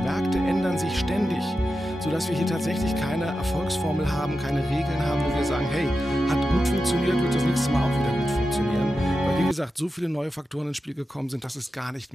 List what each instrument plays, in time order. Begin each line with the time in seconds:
Already playing: harp F#2 F#3, double bass section F#2, cello section C#4, vibraphone F#4 F#5, viola section F#4, violin section A4 G#5, ambient pad C#5 F#5 G#5, impact
0.35 harp F#2, taiko
0.76 harp F#2, cello section B3
0.96 taiko
1.19 harp F#2
1.57 harp F#2, cello section A3, taiko
1.99 harp F#3
2.40 harp F#3
2.81 harp F#2, taiko
3.22 harp F#2, cello section F#3
3.43 taiko
3.63 harp F#2, vibraphone G#5
4.03 double bass section C#2, harp C#3, viola section F4, violin section G#4 G#5 C#6, ambient pad C#5 F5 G#5, taiko
4.46 harp C#4, vibraphone F4 F5
4.86 harp C#4, cello section D4, violin section G6
5.28 harp C#3, taiko
5.69 harp C#3, cello section C#4
5.89 taiko
6.10 harp C#3, vibraphone G#4 C#6
6.50 harp C#3, cello section B3, taiko
6.93 harp C#4
7.33 harp C#4
7.74 harp C#3, vibraphone G#5, taiko
8.15 harp C#3, cello section G#3
8.35 taiko
8.57 harp C#3
8.97 harp F#2, double bass section F#2, cello section C#4, viola section F#4, violin section A4 C#5 G#5 D7, ambient pad C#5 F#5 G#5, vibraphone C#5, taiko
9.39 harp F#3